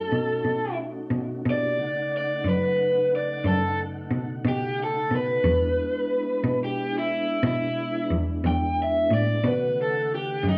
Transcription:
Already playing: A3 C#4 D#4 F#4 A4
0.12 B2
0.44 B2
1.11 B2
1.45 B2 A#3 D4 E4 G4
1.50 D5
1.79 C#3 A3 D#4 F#5
2.17 D5
2.44 F#2
2.49 B4
3.15 D5
3.44 F#2 A4
4.11 B2
4.45 B2 G4
4.84 A4
5.11 B2
5.16 B4
5.44 E2 G#3 B3 D4 E4
6.44 B2
6.64 G4
6.98 E4
7.43 B2 E4
8.10 E2
8.44 E2 G5
8.82 E5
9.11 A2 D5
9.43 B2 C#3 D#3 A3 B4 F#5
9.82 A4
10.15 G4
10.43 F#2
10.48 D#4

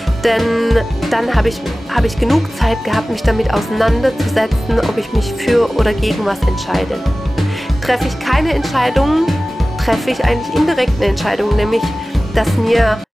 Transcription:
Already playing: E5
0.06 A1 A2 E3 G3 C#4 E4, kick, ride
0.25 C#2 G3 C#4 E4, snare, ride
0.37 E2 E3 G3 C#4 E4 E5, snare, ride
0.58 G3 C#4 E4 C5, muted upright bass stroke, ride
0.70 G2 A2 E3 G3 C#4 E4 A4, kick, ride
0.89 F#2 G3 C#4 E4 G4, kick, ride
1.02 E2 E3 G3 C#4 E4, snare, ride
1.21 D2 G3 C#4 E4, snare, ride
1.34 A1 A2 E3 G3 C#4 E4, kick, ride
1.54 G3 C#4 E4, muted upright bass stroke, snare, ride
1.66 C#2 E3 G3 C#4 E4, snare, ride
1.85 G3 C#4 E4, muted upright bass stroke, snare, ride
1.96 E2 A2 E3 G3 C#4 E4, kick, snare, ride
2.16 G3 C#4 E4, kick, ride
2.28 G2 E3 G3 C#4 E4, snare, ride
2.48 G3 C#4 E4, muted upright bass stroke, snare, ride
2.61 D2 D3 A3 C4 F#4 A5, kick, ride
2.79 F#2 A3 C4 F#4, ride
2.92 A2 D3 A3 C4 F#4 E5, snare, ride
3.12 A3 C4 F#4 D5, muted upright bass stroke, snare, ride
3.24 C3 D3 A3 C4 F#4 C5, kick, ride
3.44 B2 A3 C4 F#4 A4, kick, ride
3.56 A2 D3 A3 C4 E4 F#4, snare, ride
3.75 G2 A3 C4 D#4 F#4, snare, ride
3.87 D2 D3 A3 C4 D4 F#4, kick, ride
4.07 A3 C4 D4 F#4, muted upright bass stroke, snare, ride
4.19 F#2 D3 A3 C4 F#4, snare, ride
4.39 A3 C4 F#4, muted upright bass stroke, ride
4.51 A2 D3 A3 C4 F#4, kick, snare, ride
4.71 A3 C4 F#4 F#5, muted upright bass stroke, kick, ride
4.83 C3 D3 A3 C4 F#4 E5, snare, ride
5.02 A3 C4 F#4 B4, muted upright bass stroke, ride
5.15 A1 A2 E3 G3 C#4 E4 G4, kick, ride
5.34 C#2 C#4 E4, ride
5.39 G3
5.47 E2 E3 G3 C#4 E4, snare, ride
5.67 G3 C#4 E4, muted upright bass stroke, ride
5.79 G2 A2 E3 G3 C#4 E4, kick, ride
5.98 F#2 G3 C#4 E4, kick, ride
6.10 E2 E3 G3 C#4 E4, snare, ride
6.30 D2 C#4 E4, snare, ride
6.34 G3
6.42 A1 A2 E3 G3 C#4 E4 B5, kick, ride
6.61 C#4 E4 A5, muted upright bass stroke, snare, ride
6.66 G3
6.73 C#2 E3 G3 C#4 E4 F#5, snare, ride
6.93 C#4 E4 E5, snare, ride
6.97 G3
7.04 E2 A2 E3 G3 C#4 E4 C#5, kick, snare, ride
7.25 G3 C#4 E4 B4, kick, ride
7.37 G2 E3 G3 C#4 E4 A4, snare, ride
7.57 G3 C#4 E4, muted upright bass stroke, snare, ride
7.69 E1 E2 B2 E3 G#3 D4 E4, kick, ride
7.88 G#1 G#3 D4 E4, ride
7.92 E3
8.00 B1 E3 G#3 D4 G5, snare, ride
8.10 E5
8.21 E3 G#3 D4 E4 G5, snare, ride
8.31 D2 E2 B2 E3 G#3 D4 E4 G5, kick, snare, ride
8.42 E5
8.52 C#2 E3 G#3 D4 E4 G5, kick, ride
8.62 B1 E3 G#3 D4 G5, snare, ride
8.67 E4
8.74 E5
8.83 E2 E3 G#3 D4 E4 A5, snare, ride
8.94 D2 D3 A3 C4 F#4 A5, kick, ride
9.05 E5
9.14 A3 C4 F#4 A5, snare, ride
9.27 F#2 D3 A3 C4 F#4 A5, snare, ride
9.46 A3 C4 F#4, muted upright bass stroke, snare, ride
9.60 A2 D3 A3 C4 F#4, kick, snare, ride
9.79 A3 C4 F#4, muted upright bass stroke, kick, ride
9.90 C3 D3 A3 C4 F#4, snare, ride
10.10 A3 C4 F#4 F#5 A5, muted upright bass stroke, snare, ride
10.22 A1 A2 E3 G3 C#4 E4 A5 C6, kick, ride
10.42 C#2 G3 C#4 E4 A5, snare, ride
10.55 E2 E3 G3 C#4 E4, snare, ride
10.75 G3 C#4 E4, muted upright bass stroke, snare, ride
10.87 G2 A2 E3 G3 C#4 E4, kick, ride
11.07 F#2 G3 C#4 E4, kick, ride
11.18 E2 E3 G3 C#4 E4, snare, ride
11.38 D2 G3 C#4 E4 C#5 A5, ride
11.50 A1 A2 E3 G3 C#4 E4 A5 C6, kick, ride
11.70 G3 C#4 E4 A5, muted upright bass stroke, snare, ride
11.83 C#2 E3 G3 C#4 E4, snare, ride
12.02 G3 C#4 E4, muted upright bass stroke, ride
12.14 E2 A2 E3 G3 C#4 E4, kick, snare, ride
12.34 G3 C#4 E4, kick, ride
12.47 G2 E3 G3 C#4 E4, snare, ride
12.66 G3 C#4 E4, muted upright bass stroke, snare
12.75 A2 E3, snare
12.79 A1 G3 C#4 E4 E5, kick, ride
12.97 G3 C#4 E4, snare, ride

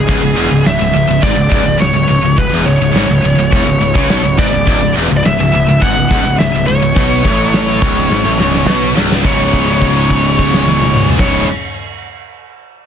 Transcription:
Already playing: C#3 G#3 G#4
0.07 C#1 C#2 B3, kick, crash
0.21 C#1 C#2
0.36 E1 E2, open hi-hat
0.51 C#1 C#2
0.65 C#1 C#2 E5, snare, open hi-hat
0.79 C#1 C#2
0.93 C#1 C#2, open hi-hat
1.08 C#1 C#2
1.22 G#1 G#2 D5, kick, open hi-hat
1.36 C#1 C#2
1.50 C#1 C#2, kick, open hi-hat
1.65 C#1 C#2
1.79 C#1 C#2 C#5, snare, open hi-hat
1.93 C#1 C#2
2.07 C#1 C#2, open hi-hat
2.21 C#1 C#2
2.36 C#1 C#2 B4, kick, open hi-hat
2.49 E1 E2
2.54 E2
2.64 C#1 C#2 C#5, open hi-hat
2.78 C#1 C#2
2.92 G#1 G#2, open hi-hat
2.96 G#2, snare
3.07 C#1 C#2
3.22 C#1 C#2, open hi-hat
3.35 C#1 C#2
3.39 C#2
3.51 E1 E2, kick, open hi-hat
3.66 C#1 C#2
3.80 C#1 C#2, open hi-hat
3.95 C#2 C#3, kick
4.09 B1 B2, snare, open hi-hat
4.24 C#1 C#2
4.38 G#1 G#2 D5, kick
4.52 C#1 C#2
4.66 C#1 C#2, kick, open hi-hat
4.80 C#1 C#2
4.94 E1 E2, open hi-hat
5.09 C#1 C#2
5.17 D5
5.23 C#1 C#2 E5, snare, open hi-hat
5.38 C#1 C#2
5.52 C#1 C#2, open hi-hat
5.67 C#1 C#2
5.80 G#1 G#2 F#5, kick, open hi-hat
5.95 C#1 C#2
6.08 C#1 C#2, kick, open hi-hat
6.23 C#1 C#2
6.27 C#2
6.36 C#1 C#2 E5, open hi-hat
6.40 C#2, snare
6.51 C#1 C#2
6.55 C#2
6.65 C#1 C#2 C#5, open hi-hat
6.79 C#1 C#2
6.94 B1 B2, kick, open hi-hat
7.24 A1 A2, kick
7.53 snare, open hi-hat
7.81 C#1 C#2, kick, open hi-hat
8.10 G#1 G#2, snare
8.24 A1 A2
8.38 C#1 C#2, snare
8.55 snare
8.67 B1 B2, snare
8.95 C#1 C#2, snare
9.12 snare
9.23 C#1 C#2 G#2 C#3 G#3 C#4 E4 C#5, kick, crash
9.53 kick, crash
9.68 crash
9.81 kick, crash
9.96 crash
10.10 kick, crash
10.25 crash
10.39 kick, crash
10.54 snare
10.67 high tom
10.81 mid tom
10.96 mid tom
11.10 floor tom
11.17 C#1 C#2 G#2 C#3 G#3 C#4 E4 C#5, kick, snare, crash

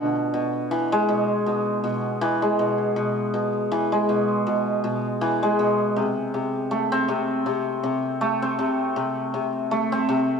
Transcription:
Already playing: B2 A3
0.34 B2
0.71 E3
0.92 G#3
1.09 B2
1.46 B2
1.84 B2
2.21 E3
2.42 G#3
2.59 B2
2.96 B2
3.34 B2
3.72 E3
3.92 G#3
4.09 B2
4.47 B2
4.84 B2
5.21 E3
5.43 G#3
5.59 B2
5.96 C3
6.34 C3
6.71 A3
6.92 C4
7.08 C3
7.46 C3
7.83 C3
8.21 A3
8.42 C4
8.59 C3
8.96 C3
9.34 C3
9.71 A3
9.92 C4
10.09 C3

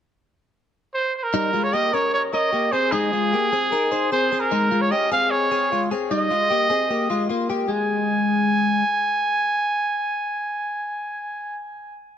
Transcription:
0.94 C5
1.16 C5
1.23 A#4
1.34 G3 D#4
1.53 G#3 F4
1.63 C#5
1.73 A#3 G4 D#5
1.93 C#4 A#4 C#5
2.13 C#5
2.33 C#4 A#4 D#5
2.53 A#3 G4
2.72 C4 G#4 C5
2.92 G#3 D#4 G#4
3.13 G#3 F4
3.33 A#3 G4
3.53 C4 G#4
3.72 D#4 A#4
3.92 D#4 C5
4.12 C4 G#4 C5
4.32 C4 G#4
4.40 A#4
4.51 G#3 D#4
4.71 G#3 F4
4.81 C#5
4.91 C#4 G4 D#5
5.12 C4 G#4 F5
5.31 C#5
5.51 C4 G#4
5.72 G#3 F4
5.91 C4 G#4
6.11 G3 D#4 D#5
6.31 G#3 F4
6.50 A#3 G4
6.70 C4 G#4
6.90 A#3 G4
7.10 G#3 F4
7.29 A#3 F4
7.50 A#3 G4
7.68 G#3 G#5

